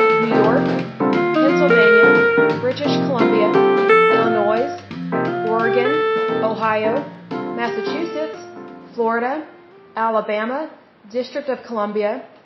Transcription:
0.00 0.31 A4 medium
0.09 0.43 D#2 medium
0.09 hi-hat pedal medium
0.09 ride medium
0.21 snare soft
0.30 0.76 C3 medium
0.30 0.76 F3 medium
0.30 0.76 A#3 medium
0.30 0.76 D#4 medium
0.30 0.76 G4 medium
0.30 snare soft
0.44 0.77 F2 medium
0.44 ride medium
0.55 snare soft
0.65 snare soft
0.65 ride soft
0.78 1.11 D2 medium
0.78 ride medium
1.00 1.12 D3 medium
1.00 1.12 G3 medium
1.00 1.12 C4 medium
1.00 1.12 F4 medium
1.00 1.12 A4 medium
1.00 kick medium
1.12 1.45 D#2 medium
1.12 1.33 F4 medium
1.12 hi-hat pedal medium
1.12 ride medium
1.34 1.50 D#4 medium
1.34 ride medium
1.46 1.80 F2 medium
1.46 1.69 F4 medium
1.46 hi-hat pedal medium
1.68 2.47 A#4 loud
1.68 snare soft
1.68 ride soft
1.81 2.02 D2 medium
1.81 ride medium
2.02 2.15 D3 medium
2.02 2.14 G3 medium
2.02 2.15 C4 medium
2.02 2.15 F4 medium
2.02 2.15 A4 medium
2.02 muted upright bass stroke soft
2.02 snare soft
2.15 2.49 G1 medium
2.15 snare soft
2.15 hi-hat pedal medium
2.15 ride medium
2.37 2.49 D#3 medium
2.37 2.49 A3 medium
2.37 2.49 D4 medium
2.37 2.49 G4 medium
2.37 2.49 A#4 medium
2.37 kick medium
2.49 2.84 A1 medium
2.49 hi-hat pedal medium
2.49 ride medium
2.71 ride soft
2.84 3.18 A#1 medium
2.84 3.04 C3 medium
2.84 3.04 F3 soft
2.84 3.04 A#3 medium
2.84 3.04 D#4 soft
2.84 3.05 G4 medium
2.84 ride medium
3.19 3.53 C2 medium
3.19 3.52 D3 medium
3.19 3.53 G3 medium
3.19 3.53 C4 medium
3.19 3.53 F4 medium
3.19 3.52 F4 medium
3.19 3.53 A#4 medium
3.19 hi-hat pedal medium
3.19 ride medium
3.53 3.87 D2 medium
3.53 3.73 D3 medium
3.53 3.73 G3 medium
3.53 3.73 C4 medium
3.53 3.74 F4 medium
3.53 3.86 G4 medium
3.53 3.74 A4 medium
3.53 hi-hat pedal medium
3.53 ride medium
3.76 snare medium
3.87 4.08 F2 medium
3.87 4.21 A4 loud
3.87 ride medium
4.09 4.21 C3 medium
4.09 4.21 F3 medium
4.09 4.21 A#3 medium
4.09 4.21 D#4 medium
4.09 4.21 G4 medium
4.09 snare soft
4.21 4.55 A2 medium
4.21 4.75 F4 medium
4.21 ride medium
4.55 4.89 G2 medium
4.55 hi-hat pedal medium
4.55 ride medium
4.78 ride soft
4.91 5.24 F2 medium
4.91 ride medium
5.12 5.24 C3 medium
5.12 5.24 F3 medium
5.12 5.24 A#3 medium
5.12 5.24 D#4 medium
5.12 5.24 G4 medium
5.25 5.58 A#1 medium
5.25 5.64 F4 medium
5.25 hi-hat pedal medium
5.25 ride medium
5.46 ride soft
5.59 5.93 C2 medium
5.59 5.83 G4 medium
5.59 hi-hat pedal medium
5.59 ride medium
5.81 6.47 A4 loud
5.81 ride soft
5.94 6.14 D2 medium
5.94 ride medium
6.15 muted upright bass stroke soft
6.15 snare medium
6.28 6.61 G1 medium
6.28 6.48 C3 medium
6.28 6.48 F3 medium
6.28 6.48 A#3 medium
6.28 6.48 D#4 medium
6.28 6.48 G4 medium
6.28 ride medium
6.62 6.95 A1 medium
6.62 hi-hat pedal medium
6.62 ride medium
6.84 6.95 D#3 medium
6.84 6.95 A3 medium
6.84 6.95 D4 medium
6.84 6.96 G4 medium
6.84 6.96 A#4 medium
6.96 7.30 A#1 medium
6.96 ride medium
7.18 kick soft
7.30 7.42 C2 medium
7.30 7.50 D3 medium
7.30 7.50 G3 medium
7.30 7.50 C4 soft
7.30 7.50 F4 medium
7.30 7.64 F4 medium
7.30 7.50 A4 medium
7.30 hi-hat pedal medium
7.30 ride medium
7.42 7.52 A#1 medium
7.53 7.64 A1 medium
7.65 7.98 D2 medium
7.65 8.02 G4 medium
7.65 hi-hat pedal medium
7.65 ride medium
7.86 7.98 D3 medium
7.86 7.98 G3 medium
7.86 7.98 C4 medium
7.86 7.98 F4 medium
7.86 7.98 A4 medium
7.86 snare soft
7.99 8.33 A#2 medium
7.99 8.35 A4 loud
7.99 ride medium
8.33 8.67 A2 medium
8.33 8.89 F4 medium
8.33 hi-hat pedal medium
8.33 ride medium
8.55 9.00 D3 medium
8.55 9.00 G3 medium
8.55 9.00 C4 medium
8.55 9.00 F4 medium
8.55 9.00 A4 medium
8.68 9.01 F2 medium
8.68 ride medium
8.80 snare soft
8.91 snare soft
9.02 9.36 D2 medium
9.02 9.21 D#3 medium
9.02 9.22 A3 medium
9.02 9.21 D4 medium
9.02 9.22 G4 medium
9.02 9.21 A#4 medium
9.02 ride medium
9.23 snare soft
9.23 ride soft
9.36 9.70 C2 medium
9.36 9.73 F4 medium
9.36 hi-hat pedal medium
9.36 ride medium
9.58 ride soft
9.71 10.04 A#1 medium
9.71 10.07 G4 loud
9.71 hi-hat pedal medium
9.71 ride medium
9.92 snare soft
9.92 ride soft
10.04 10.38 F1 medium
10.04 10.74 F4 medium
10.04 ride medium
10.16 snare soft
10.27 snare soft
10.38 10.72 G1 medium
10.38 10.91 C3 medium
10.38 10.91 F3 medium
10.38 10.91 A#3 medium
10.38 10.91 D#4 medium
10.38 10.91 G4 medium
10.38 ride medium
10.50 snare soft
10.61 snare soft
10.72 11.06 A1 medium
10.72 hi-hat pedal medium
10.72 ride medium
10.93 snare soft
10.93 ride soft

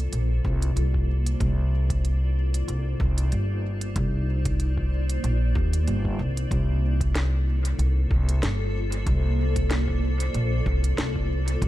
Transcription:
0.00 0.10 C2 medium
0.00 6.50 A#3 medium
0.00 6.51 F4 medium
0.00 3.25 A4 medium
0.00 6.51 C5 medium
0.00 6.51 D5 medium
0.12 0.41 A#1 medium
0.12 closed hi-hat soft
0.44 0.73 C2 medium
0.44 kick loud
0.62 closed hi-hat soft
0.76 1.38 C2 medium
0.76 closed hi-hat soft
0.94 kick medium
1.26 closed hi-hat soft
1.40 2.65 C2 medium
1.40 kick loud
1.40 closed hi-hat soft
1.74 6.51 D#4 medium
1.90 kick loud
1.90 closed hi-hat soft
2.05 closed hi-hat soft
2.54 closed hi-hat soft
2.68 2.97 C2 medium
2.68 closed hi-hat soft
3.00 3.29 C2 medium
3.00 kick loud
3.18 closed hi-hat soft
3.32 3.93 G1 medium
3.32 closed hi-hat soft
3.81 closed hi-hat soft
3.96 5.21 C2 medium
3.96 kick loud
3.96 closed hi-hat soft
4.45 kick loud
4.45 closed hi-hat soft
4.60 closed hi-hat soft
4.77 kick medium
5.10 closed hi-hat soft
5.24 5.52 A#1 medium
5.24 closed hi-hat soft
5.55 5.84 D#2 medium
5.55 kick loud
5.73 closed hi-hat soft
5.87 6.16 G1 medium
5.87 closed hi-hat soft
6.05 kick medium
6.19 6.48 C2 medium
6.37 closed hi-hat soft
6.51 7.76 C2 medium
6.51 11.68 A#3 medium
6.51 kick loud
6.51 closed hi-hat soft
6.59 11.68 A4 medium
6.66 11.68 F4 medium
6.66 11.68 C5 medium
7.01 kick medium
7.01 closed hi-hat soft
7.15 snare medium
7.15 closed hi-hat soft
7.46 11.68 D5 medium
7.65 closed hi-hat soft
7.79 8.07 C2 medium
7.79 closed hi-hat soft
8.11 8.39 C2 medium
8.11 kick loud
8.29 closed hi-hat soft
8.42 9.04 G1 medium
8.42 snare medium
8.42 closed hi-hat soft
8.92 closed hi-hat soft
9.06 10.31 C2 medium
9.06 kick loud
9.06 closed hi-hat soft
9.56 kick medium
9.56 closed hi-hat soft
9.71 snare medium
9.71 closed hi-hat soft
9.88 kick medium
10.20 closed hi-hat soft
10.34 10.63 A#1 medium
10.34 closed hi-hat soft
10.66 10.95 C2 medium
10.66 kick loud
10.84 closed hi-hat soft
10.98 11.59 C2 medium
10.98 snare medium
10.98 closed hi-hat soft
11.16 kick medium
11.48 closed hi-hat soft
11.62 11.68 C2 medium
11.62 kick loud
11.62 closed hi-hat soft

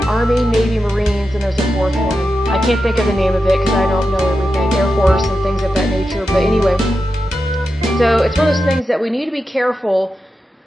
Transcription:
0.02 1.02 A1 medium
0.02 0.51 A4 medium
0.02 kick soft
0.02 ride medium
0.37 ride soft
0.54 snare medium
0.54 hi-hat pedal soft
0.54 ride medium
0.89 ride soft
1.06 2.07 C2 medium
1.06 kick soft
1.06 ride medium
1.41 ride soft
1.58 1.96 D4 medium
1.58 snare medium
1.58 hi-hat pedal medium
1.58 ride medium
1.93 2.09 A#3 medium
1.93 2.13 D#4 medium
1.93 2.10 E4 medium
1.93 2.10 A4 medium
1.93 ride soft
2.10 3.11 C2 medium
2.10 2.48 G4 medium
2.10 kick soft
2.10 ride medium
2.45 2.61 A#3 medium
2.45 2.62 E4 medium
2.45 2.62 A4 medium
2.45 2.65 A4 medium
2.45 ride soft
2.62 2.99 A#4 medium
2.62 snare medium
2.62 hi-hat pedal soft
2.62 ride medium
2.97 5.73 G4 medium
2.97 snare medium
2.97 ride medium
3.15 4.15 G1 medium
3.49 ride soft
3.66 3.99 A#3 medium
3.66 3.99 E4 soft
3.66 3.99 A4 medium
3.66 snare medium
3.66 hi-hat pedal medium
3.66 ride medium
4.02 ride soft
4.19 5.19 C2 medium
4.19 4.51 A3 soft
4.19 4.51 D#4 soft
4.19 4.51 G#4 medium
4.19 kick soft
4.19 ride medium
4.54 4.99 A#3 soft
4.54 5.00 E4 soft
4.54 5.00 A4 medium
4.54 ride soft
4.71 snare medium
4.71 hi-hat pedal soft
4.71 ride medium
5.06 5.22 A#3 medium
5.06 5.23 E4 medium
5.06 5.23 A4 medium
5.06 kick medium
5.06 ride soft
5.23 6.06 G1 medium
5.23 kick soft
5.23 ride medium
5.59 ride soft
5.76 6.12 D4 medium
5.76 snare medium
5.76 hi-hat pedal soft
5.76 ride medium
6.10 6.18 G1 soft
6.10 6.19 E4 medium
6.10 ride soft
6.27 7.28 G1 medium
6.27 6.59 F3 soft
6.27 6.60 B3 soft
6.27 6.60 E4 medium
6.27 6.76 G4 medium
6.27 kick soft
6.27 ride medium
6.62 ride soft
6.79 7.28 A4 medium
6.79 snare medium
6.79 hi-hat pedal soft
6.79 ride medium
7.14 ride soft
7.31 8.32 D2 medium
7.31 7.65 B4 medium
7.31 kick soft
7.31 ride medium
7.66 ride soft
7.81 7.85 F4 medium
7.81 snare medium
7.81 hi-hat pedal medium
7.81 ride medium
7.87 8.21 G4 medium
8.18 8.37 A4 medium
8.18 ride soft
8.35 8.81 F2 medium
8.35 8.67 D#3 soft
8.35 8.68 A3 soft
8.35 8.68 D4 soft
8.35 8.81 C5 medium
8.35 kick soft
8.35 ride medium
8.71 ride soft

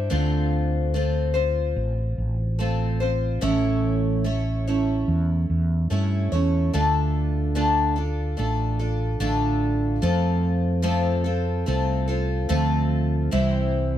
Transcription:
0.00 0.11 E4 medium
0.00 0.10 C5 medium
0.10 1.73 D2 medium
0.10 0.93 D3 medium
0.10 0.94 A3 medium
0.10 0.93 C4 medium
0.10 0.94 F4 medium
0.10 0.94 C5 medium
0.94 1.35 A3 medium
0.94 1.35 C4 medium
0.94 1.34 F4 medium
0.94 1.33 C5 medium
1.34 2.59 C4 soft
1.34 2.59 F4 soft
1.34 2.58 C5 medium
1.76 2.16 A1 medium
2.18 3.38 A1 medium
2.59 3.00 A3 medium
2.59 3.01 C4 medium
2.59 3.00 F4 medium
2.59 2.99 C5 medium
3.00 3.41 C4 soft
3.00 3.42 F4 soft
3.00 3.42 C5 medium
3.41 5.03 A1 medium
3.41 4.24 A2 medium
3.41 4.24 E3 medium
3.41 4.23 A3 medium
3.41 4.24 C#4 medium
3.41 4.25 E4 medium
3.41 4.25 C#5 medium
4.24 4.66 A3 medium
4.24 4.66 C#4 medium
4.24 4.66 E4 medium
4.24 4.66 C#5 medium
4.67 5.89 A3 soft
4.67 5.89 C#4 soft
4.67 5.90 E4 soft
4.67 5.91 C#5 medium
5.08 5.47 E2 medium
5.50 5.88 E2 medium
5.90 6.28 G2 medium
5.90 6.31 A3 medium
5.90 6.31 C#4 medium
5.90 6.32 E4 medium
5.90 6.31 C#5 medium
6.32 6.69 E2 medium
6.32 6.73 A3 soft
6.32 6.73 C#4 soft
6.32 6.73 E4 soft
6.32 6.73 C#5 medium
6.73 8.34 D2 medium
6.73 7.54 D3 medium
6.73 7.55 A3 medium
6.73 7.55 D4 medium
6.73 7.56 F4 medium
6.73 7.56 A4 medium
7.55 7.96 D3 medium
7.55 7.97 A3 medium
7.55 7.97 D4 medium
7.55 7.96 F4 medium
7.55 7.95 A4 medium
7.96 8.36 D4 soft
7.96 8.38 F4 soft
7.96 8.37 A4 medium
8.37 9.17 A1 medium
8.37 8.78 A3 medium
8.37 8.79 D4 medium
8.37 8.79 F4 medium
8.37 8.78 A4 medium
8.79 9.20 D4 soft
8.79 9.19 F4 soft
8.79 9.20 A4 medium
9.20 9.99 A1 medium
9.20 10.02 D3 medium
9.20 10.01 A3 medium
9.20 10.02 D4 medium
9.20 10.02 F4 medium
9.20 10.02 A4 medium
10.02 11.64 F2 medium
10.02 10.81 F3 medium
10.02 10.82 A3 medium
10.02 10.83 C4 medium
10.02 10.82 F4 medium
10.02 10.83 A4 medium
10.82 11.25 F3 medium
10.82 11.25 A3 medium
10.82 11.25 C4 medium
10.82 11.24 F4 medium
10.82 11.23 A4 medium
11.24 11.66 C4 soft
11.24 11.66 F4 medium
11.24 11.67 A4 soft
11.66 12.46 C2 medium
11.66 12.08 A3 medium
11.66 12.08 C4 medium
11.66 12.08 F4 medium
11.66 12.07 A4 medium
12.08 12.48 C4 soft
12.08 12.49 F4 medium
12.08 12.49 A4 medium
12.49 13.29 D2 medium
12.49 13.32 F3 medium
12.49 13.32 A3 medium
12.49 13.31 C4 medium
12.49 13.32 F4 medium
12.49 13.32 A4 medium
13.31 13.97 C2 medium
13.31 13.97 C3 medium
13.31 13.97 E3 medium
13.31 13.97 G3 medium
13.31 13.97 C4 medium
13.31 13.97 E4 medium
13.31 13.97 C5 medium

